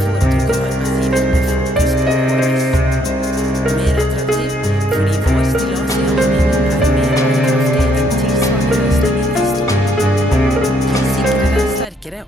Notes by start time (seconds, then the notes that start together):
Already playing: C3 A#3 D#4 G4 A#4
0.21 C3, kick, cabasa
0.39 cabasa
0.49 C2 C4 A#4, cabasa
0.71 cabasa
0.84 G#4, cabasa
1.03 cabasa
1.13 D#4 C5, cabasa
1.33 kick, cabasa
1.47 G#4, cabasa
1.66 cabasa
1.76 C3 D#4 D5, kick, cabasa
1.97 cabasa
2.07 G#4 D#5
2.11 cabasa
2.29 cabasa
2.39 D#4 C5, cabasa
2.59 cabasa
2.73 C3, kick, cabasa
2.92 cabasa
3.05 C2 C4, cabasa
3.23 cabasa
3.27 cabasa
3.33 G#4, cabasa
3.37 cabasa
3.43 cabasa
3.48 cabasa
3.55 cabasa
3.66 D#4 A#4, cabasa
3.87 kick, cabasa
3.98 G#4, cabasa
4.18 cabasa
4.28 D#4 G#4, cabasa
4.49 cabasa
4.63 G2 G#4, cabasa
4.81 cabasa
4.92 G2 D#4 A#4
5.13 cabasa
5.26 C3 D3 A#3 G#4, kick, cabasa
5.44 cabasa
5.55 C2 A#3 A#4
5.59 cabasa
5.76 cabasa
5.89 G#4, cross-stick, cabasa
6.08 cabasa
6.18 D4 C5
6.22 cabasa
6.39 kick, cabasa
6.52 G#4, cabasa
6.71 cabasa
6.82 C3 D4 D5, kick, cabasa
7.03 cabasa
7.12 G#4 D5
7.16 cross-stick, cabasa
7.34 cabasa
7.44 D4 C5
7.48 cabasa
7.66 cabasa
7.79 C3, kick, cabasa
7.97 cabasa
8.10 C2 A#3, cabasa
8.29 cabasa
8.42 G#4, cross-stick, cabasa
8.61 cabasa
8.71 D4 A#4, cabasa
8.91 kick, cabasa
9.03 G#4, cabasa
9.23 cabasa
9.35 D4 F4, cabasa
9.55 cabasa
9.68 G2 G#4, cross-stick, cabasa
9.87 cabasa
9.97 G2 D4 G#4, cabasa
10.17 cabasa
10.31 C3 G#3 G5, kick, cabasa
10.51 cabasa
10.56 A#4
10.61 C2 C4 G#4, cabasa
10.81 cabasa
10.95 cross-stick, cabasa
11.13 cabasa
11.24 D#4 C5, cabasa
11.44 kick, cabasa
11.56 G#4, cabasa
11.75 cabasa